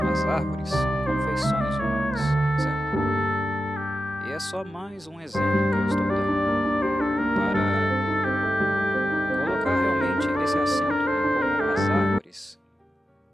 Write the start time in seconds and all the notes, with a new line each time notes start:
Already playing: D#2 D#3 G3 C4 D#4
0.02 G3 C4 D#4 C5
0.37 D#3
0.71 C2 D5
1.07 C4 D#4 C5
1.43 C#2 E5
1.61 D5
1.79 A#3 E4 C#5
2.17 D2 A4
2.58 C4 D#4
2.92 G2 G3 A#3 D4
2.97 A4
3.77 G4
5.35 G2 C5
5.53 G3
5.72 A#3 A#4
5.91 D4 C5
6.10 G4 D5
6.29 D4
6.46 A#3
6.65 D4
6.82 G4 C5
7.00 D4 A4
7.18 A#3 A#4
7.36 G3
7.54 G2 A4
7.72 A3
7.90 C4
8.07 D#4
8.25 C4 G4
8.43 A3
8.60 G3
8.78 A3
8.94 C4
9.12 D#4
9.30 C4
9.47 A3 A#4
9.65 F#2 C5
9.84 A3
10.01 C4 A#4
10.18 D4 C5
10.35 A4 D5
10.53 D4
10.71 C4
10.88 D4 A#4
11.07 A4 C5
11.24 D4
11.42 C4 A#4
11.59 A3 G4
11.77 G2 A4
11.94 G3
12.12 A#3